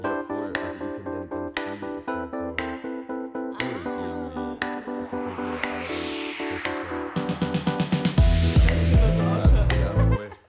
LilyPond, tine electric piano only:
\new Staff \with { instrumentName = "Tine electric piano" } { \time 4/4 \key g \major \tempo 4 = 118 <d' e' g' c''>8 <d' e' g' d''>8 <d' e' g' c''>8 <d' e' g' c''>8 <d' e' g' c''>8 <d' e' g' c''>8 <d' e' g' b'>8 <d' e' g' b'>8 | <c' e' a' b'>8 <c' e' a' d''>8 <c' e' a' c''>8 <c' e' a' b'>8 <c' e' a' b'>8 <c' e' a' b'>8 <c' e' a' b'>8 <b d' g' b'>8~ | <b d' g' b'>8 <b d' g' b'>8 <b d' g' b'>8 <b d' g' b'>8 <b d' g' b'>8 <b d' g' b'>8 <b d' g' b'>8 <d' e' fis' a'>8~ | <d' e' fis' a'>8 <d' e' fis' a'>8 <d' e' fis' c''>8 <d' e' fis' b'>8 <b d' g' b'>8 <b d' g' b'>8 <b d' g' b'>8 <b d' g' b'>8 |
\key e \phrygian <b e' gis' b'>8 <b e' gis' b'>8 <b e' gis' b'>8 <b e' gis' b'>8 <b e' gis' d''>8 <b e' gis' b'>8 <b e' gis' b'>8 <c' e' a' b'>8 | }